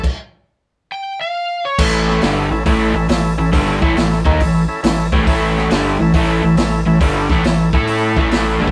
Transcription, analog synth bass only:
X:1
M:4/4
L:1/8
Q:"Swing" 1/4=138
K:Amix
V:1 name="Analog synth bass" clef=bass
z8 | A,,,2 G,,, A,,, A,,, A,,, A,,, A,,, | G,,, A,,, A,,, ^D,, A,,, z A,,, A,,, | A,,,2 G,,, A,,, A,,, A,,, A,,, A,,, |
G,,, A,,, A,,, A,,2 A,,,2 G,,, |]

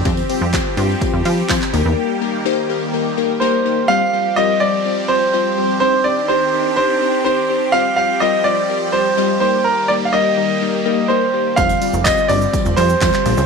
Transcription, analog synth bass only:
X:1
M:4/4
L:1/16
Q:1/4=125
K:Eb
V:1 name="Analog synth bass" clef=bass
F,,2 z F,,2 z G,,2 z F,, F,2 F, z E,, =E,, | z16 | z16 | z16 |
z16 | z16 | F,,,2 z F,,,2 z G,,,2 z F,,, F,,2 F,, z B,,, _D,, |]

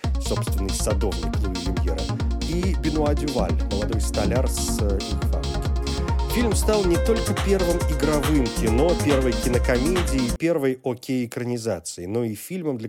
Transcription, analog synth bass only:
X:1
M:4/4
L:1/16
Q:1/4=139
K:Bbm
V:1 name="Analog synth bass" clef=bass
z2 B,,, B,, z2 B,,, B,,, z2 B,,, A,,, z B,,, z B,,, | z2 B,,, B,, z2 B,,, B,,, z2 B,,, A,,, z B,,, z B,,, | z2 D,, A,,, z2 D,, D,, z2 D,, A,,, z D,, z D,, | z2 D,, A,,, z2 D,, D,, z2 A,,, D,, z D,, z A,,, |
z2 A,,, A,, z2 A,,, A,,, z2 A,,, F,,, z A,,, z A,,, | z2 A,,, A,, z2 A,,, A,,, z2 A,,, F,,, z A,,, z A,,, |]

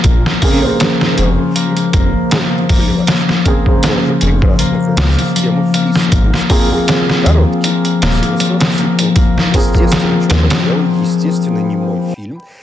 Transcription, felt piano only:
X:1
M:4/4
L:1/16
Q:"Swing 16ths" 1/4=79
K:Bbm
V:1 name="Felt piano"
z2 [D,B,CA] [D,B,Ac]12- [D,B,Ac]- | [D,B,Ac]2 [D,B,CA] [D,B,Ac]12- [D,B,Ac] | z2 [F,B,CA] [F,B,CA]12- [F,B,CA]- | [F,B,CA]2 [F,B,CA] [F,B,CA]12- [F,B,CA] |]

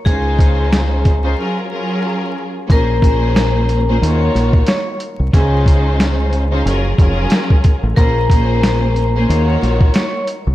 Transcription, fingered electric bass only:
X:1
M:4/4
L:1/16
Q:"Swing 16ths" 1/4=91
K:Bbm
V:1 name="Fingered electric bass" clef=bass
D,,8 z8 | B,,,8 E,,2 B,,,2 z3 C,, | D,,8 G,,,2 F,,,2 z3 =A,,, | B,,,8 E,,2 B,,,2 z3 C,, |]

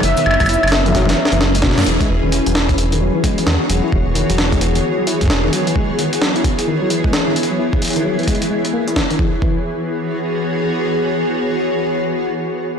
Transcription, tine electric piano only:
X:1
M:4/4
L:1/16
Q:"Swing 16ths" 1/4=131
K:E
V:1 name="Tine electric piano" clef=bass
E, D, z F, E z2 D, F, E, z E, z G, B,, ^A, | E, G, E, D, z F, E z2 D, F, E, G, E, D, z | F, E z2 D, F, E, G, E, D, z F, E z2 D, | F, E, G, E, D, z F, E z2 D, F, E, G, E, D, |
z F, E z2 D, F, E, G, E, G, E ^A, E E, D, | E, z E, z12 z | z16 |]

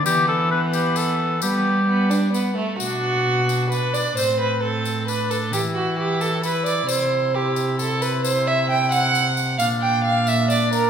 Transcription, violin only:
X:1
M:3/4
L:1/8
Q:1/4=132
K:Bphr
V:1 name="Violin"
B,2 B,4 | B,2 B, D B, A, | F4 B d | c B A2 B A |
G F G A B d | c2 G2 A B | c e g f3 | =f g f e d _B |]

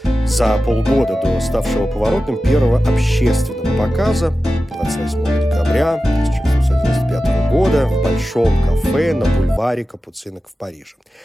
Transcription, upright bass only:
X:1
M:3/4
L:1/8
Q:"Swing" 1/4=150
K:Am
V:1 name="Upright bass" clef=bass
A,,,6 | E,,,6 | A,,,6 | E,,,6 |
D,,6 | A,,,2 C,,2 B,,,2 | A,,,6 | E,,,2 G,,,2 F,,,2 |]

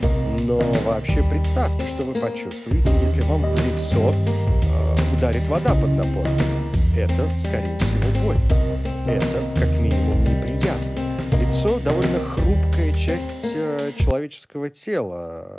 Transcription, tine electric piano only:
X:1
M:4/4
L:1/16
Q:"Swing 16ths" 1/4=85
K:Cphr
V:1 name="Tine electric piano"
[C,CBe]2 z [C,CBe]2 z8 z3 | [E,DGe] z2 [E,Ge]12- [E,Ge] | [D,D_Fe]2 z [D,Fe]2 z8 z3 | [C,CBe] z2 [C,CBe]12- [C,CBe] |
[C,CBe]2 z [C,CBe]2 z8 z3 |]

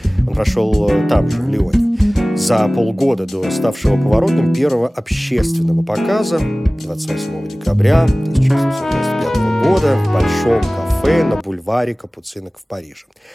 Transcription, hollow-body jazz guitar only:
X:1
M:3/4
L:1/8
Q:"Swing" 1/4=142
K:B
V:1 name="Hollow-body jazz guitar"
z4 [E,G,=DF]2 | z4 [D,A,CF]2 | [=D,F,=CE] z3 [D,F,CE] z | [F,B,E] z [F,B,E] z3 |
z4 [F,A,EG]2 | [D,G,C] z2 [D,G,C]3 | z [D,G,C]3 z2 | [D,G,C] z2 [D,G,C] z2 |
[E,G,=DF] z3 [E,G,DF] z |]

